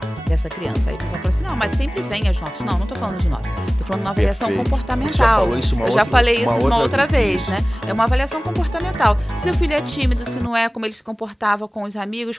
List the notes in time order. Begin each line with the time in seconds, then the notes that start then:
Already playing: E5 C#6
0.02 A2 E4 G#4 A4 C#5, finger snap, open hi-hat, shaker
0.16 F#5, closed hi-hat, low conga, shaker
0.27 muted clean electric guitar stroke, kick, closed hi-hat, ride, high conga, shaker
0.41 shaker
0.51 E3 A3 B3 C#4 E4 G#4 A4 C#5, finger snap, open hi-hat, shaker
0.64 A2, closed hi-hat, high conga, shaker
0.75 E3 A3 B3 C#4 E4 G#4 A4 C#5, kick, snare, closed hi-hat, ride, shaker
0.89 A5, closed hi-hat, shaker
0.99 G#1 E4 G#4 B4 D5 A5, finger snap, open hi-hat, shaker
1.13 E3 G#3 B3 D4 F#4, closed hi-hat, high conga, low conga, shaker
1.24 G#1 E3 B3, kick, closed hi-hat, ride, shaker
1.38 closed hi-hat, low conga, shaker
1.48 E3 G#3 B3 D4 F#4 G#5, muted clean electric guitar stroke, open hi-hat, high conga, shaker
1.62 E2 E4 G#4 B4 D5, closed hi-hat, shaker
1.73 kick, snare, closed hi-hat, ride, shaker
1.87 E3 G#3 B3 D4 F#4, muted clean electric guitar stroke, closed hi-hat, high conga, shaker
1.97 B2 D4 A4 B4 C#5, finger snap, open hi-hat, shaker
2.11 closed hi-hat, low conga, shaker
2.22 kick, closed hi-hat, ride, high conga, shaker
2.35 D3 A3 B3 C#4 F#4, shaker
2.46 D3 A3 B3 C#4 D4 F#4 A4 B4 D5 E5, finger snap, open hi-hat, shaker
2.60 B2 D3 A3 B3 F#4, closed hi-hat, high conga, shaker
2.70 D4 A4 B4 E5 F#5, kick, snare, closed hi-hat, ride, shaker
2.84 closed hi-hat, shaker
2.95 F#2, finger snap, open hi-hat, shaker
3.09 D3 A3 B3 C#4 F#4, closed hi-hat, high conga, low conga, shaker
3.19 A1 E3 B3 C#4 E4 G#4 A4 C#5 E5 C#6, kick, closed hi-hat, ride, shaker
3.33 closed hi-hat, low conga, shaker
3.43 E3 A3 B3 C#4 C#5 G#5, muted clean electric guitar stroke, open hi-hat, high conga, shaker
3.57 F#2 E4 G#4 A4 C#5, closed hi-hat, shaker
3.68 kick, snare, closed hi-hat, ride, shaker
3.82 E3 A3 B3 C#4 G#4, muted clean electric guitar stroke, closed hi-hat, high conga, shaker
3.92 A2 E4 G#4 A4 C#5, finger snap, open hi-hat, shaker
4.06 F#5, closed hi-hat, low conga, shaker
4.17 F#5, muted clean electric guitar stroke, kick, closed hi-hat, ride, high conga, shaker
4.31 shaker
4.41 E3 A3 B3 C#4 E4 G#4 A4 C#5, finger snap, open hi-hat, shaker
4.55 A2, closed hi-hat, high conga, shaker
4.65 E3 A3 B3 C#4 E4 G#4 A4 C#5, kick, snare, closed hi-hat, ride, shaker
4.80 closed hi-hat, shaker
4.90 G#1 E4 G#4 B4 D5, finger snap, open hi-hat, shaker
5.04 E3 G#3 B3 D4 F#4, closed hi-hat, high conga, low conga, shaker
5.14 G#1 E3 G#3 B3 D4 F#4, kick, closed hi-hat, ride, shaker
5.28 closed hi-hat, low conga, shaker
5.38 E3 G#3 B3 D4 F#4 G#5, muted clean electric guitar stroke, open hi-hat, high conga, shaker
5.52 E2 E4 G#4 B4 D5, closed hi-hat, shaker
5.63 kick, snare, closed hi-hat, ride, shaker
5.77 E3 G#3 B3 D4 F#4, muted clean electric guitar stroke, closed hi-hat, high conga, shaker
5.87 B2 D4 A4 B4 C#5, finger snap, open hi-hat, shaker
6.02 closed hi-hat, low conga, shaker
6.12 kick, closed hi-hat, ride, high conga, shaker
6.26 D3 A3 B3 C#4 F#4, shaker
6.36 D3 A3 B3 C#4 D4 F#4 A4 B4 E5, finger snap, open hi-hat, shaker
6.50 B2 D3 A3 B3 F#4 C#5, closed hi-hat, high conga, shaker
6.60 D4 A4 B4 C#5, kick, snare, closed hi-hat, ride, shaker
6.74 closed hi-hat, shaker
6.85 F#2, finger snap, open hi-hat, shaker
6.99 D3 A3 B3 C#4 F#4, closed hi-hat, high conga, low conga, shaker
7.09 A1 E3 A3 B3 C#4 E4 G#4 A4 C#5, kick, closed hi-hat, ride, shaker
7.23 closed hi-hat, low conga, shaker
7.33 E3 A3 B3 C#4 C#5 G#5, muted clean electric guitar stroke, open hi-hat, high conga, shaker
7.47 F#2 E4 G#4 A4 E5, closed hi-hat, shaker
7.58 kick, snare, closed hi-hat, ride, shaker
7.72 E3 A3 B3 C#4 G#4, muted clean electric guitar stroke, closed hi-hat, high conga, shaker
7.82 A2 E4 G#4 A4 C#5, finger snap, open hi-hat, shaker
7.97 F#5, closed hi-hat, low conga, shaker
8.07 muted clean electric guitar stroke, kick, closed hi-hat, ride, high conga, shaker
8.21 shaker
8.31 E3 A3 B3 C#4 E4 G#4 A4 C#5, finger snap, open hi-hat, shaker
8.45 A2, closed hi-hat, high conga, shaker
8.55 E3 A3 B3 C#4 E4 G#4 A4 C#5, kick, snare, closed hi-hat, ride, shaker
8.70 A5, closed hi-hat, shaker
8.80 G#1 E4 G#4 B4 D5 A5, finger snap, open hi-hat, shaker
8.94 E3 G#3 B3 D4 F#4, closed hi-hat, high conga, low conga, shaker
9.04 G#1 E3 G#3 B3 D4, kick, closed hi-hat, ride, shaker
9.18 closed hi-hat, low conga, shaker
9.29 E3 G#3 B3 D4 F#4 G#5, muted clean electric guitar stroke, open hi-hat, high conga, shaker
9.43 E2 E4 G#4 B4 D5, closed hi-hat, shaker
9.53 kick, snare, closed hi-hat, ride, shaker
9.67 E3 G#3 B3 D4 F#4, muted clean electric guitar stroke, closed hi-hat, high conga, shaker
9.78 B2 D4 A4 B4 C#5, open hi-hat, shaker
9.91 closed hi-hat, low conga, shaker
10.02 kick, closed hi-hat, ride, high conga, shaker
10.16 D3 A3 B3 C#4 F#4, closed hi-hat, shaker
10.26 B2 D4 A4 B4 E5, finger snap, open hi-hat, shaker
10.40 F#2, closed hi-hat, high conga, shaker